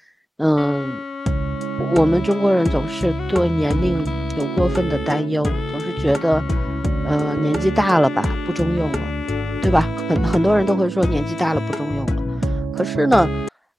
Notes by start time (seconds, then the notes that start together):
0.57 C#4
1.26 C#2 C#3 G#3 C#4 E4 C#5, kick, closed hi-hat
1.61 G#3 C#4 E4 C#5, closed hi-hat
1.78 C#3 G#3 C#4 E4 C#5
1.96 C#2 E4, cross-stick, closed hi-hat
2.31 C#4 E4 G#4, closed hi-hat
2.65 C#4 E4 G#4, kick, closed hi-hat
3.01 C#2, closed hi-hat
3.19 F#4
3.36 E2 E4, cross-stick, closed hi-hat
3.70 C#2 C#3 A3 C#4 E4 B4, kick, closed hi-hat
4.05 C#2 E4, closed hi-hat
4.40 A3 C#4 E4 F#4, closed hi-hat
4.57 C#3 A3 C#4 E4 G#4 C#5, kick
4.75 C#2 A4, cross-stick, closed hi-hat
5.10 C#4 E4 B4, closed hi-hat
5.45 C#3 C#4 E4 A4 B4, kick, closed hi-hat
5.80 closed hi-hat
5.97 C#2
6.15 C#4, cross-stick, closed hi-hat
6.32 C#2
6.49 B1 C#4 E4 B4, kick, closed hi-hat
6.67 C#2
6.84 D2 D3 A3 C#4 D4 F#4 D5, kick, closed hi-hat
7.19 A3 D4 F#4 G#4, closed hi-hat
7.36 D3 A3 D4 F#4 C#5
7.44 D5
7.54 D2 D4, cross-stick, closed hi-hat
7.89 D4 F#4 A4, closed hi-hat
8.24 D4 F#4 A4, kick, closed hi-hat
8.59 D2, closed hi-hat
8.77 E4
8.94 D2 D4, cross-stick, closed hi-hat
9.28 G#1 D4 F#4 A4, closed hi-hat
9.63 A1 A2 A3 C#4 E4 B4, kick, closed hi-hat
9.81 closed hi-hat
9.98 A3 C#4 E4 B4, closed hi-hat
10.15 A2 A3 C#4 E4 F#4 B4, kick
10.33 A1 E4, cross-stick, closed hi-hat
10.68 C#4 E4 B4, closed hi-hat
11.03 A2 C#4 E4 B4, kick, closed hi-hat
11.38 closed hi-hat
11.55 A2
11.73 cross-stick, closed hi-hat
11.91 A1
12.07 A1 C#4 E4 B4, kick, closed hi-hat
12.25 B1
12.42 C#2 C#3 G#3 C#4 E4 C#5, kick, closed hi-hat
12.77 G#3 C#4 E4 E5, closed hi-hat
12.94 C#3 G#3 C#4 E4 C#5
13.12 C#2 G#4, cross-stick, closed hi-hat